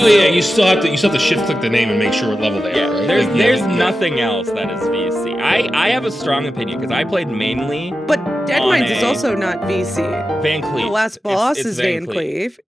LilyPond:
<<
  \new Staff \with { instrumentName = "Grand piano" } { \time 4/4 \key c \minor \tempo 4 = 88 << { bes'2 g'2 | a'4 c''2 bes'4 | c''2. f''4 | d''8 ees''16 f''16 ees''8 d''16 f''16 d''8 ees''16 f''16 g''8 a''16 bes''16 | } \\ { d'4 d'8 ees'4. ees'4 | r4 c'4 bes4 d'16 ees'16 f'16 g'16 | ees'4 f'8 g'4. a'8 g'8 | d'4 f'4 g'8 c''8 bes'8 f'8 | } >> }
  \new Staff \with { instrumentName = "Grand piano" } { \clef bass \time 4/4 \key c \minor << { g8 a16 bes16 a8 g16 bes16 g8 a16 bes16 c'8 d'16 ees'16 | d'8 c'16 bes16 a16 g16 a8 r8 a16 g16 bes4 | g8 a8 bes8 g8 f2 | g8 a4. bes8 g4. | } \\ { r1 | r1 | bes,8 c16 d16 c8 bes,16 c16 a,8 bes,16 c16 d8 ees16 f16 | d8 c8 bes,8 a,8 g,4 ees8 d8 | } >> }
>>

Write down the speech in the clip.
Oh yeah, you still have to you still have to shift click the name and make sure what level they yeah, are, right? There's Like, there's yeah. nothing else that is VC. I I have a strong opinion because I played mainly But Dead On Mines is also not VC. Van Cleef. The last boss it's is Van Cleef.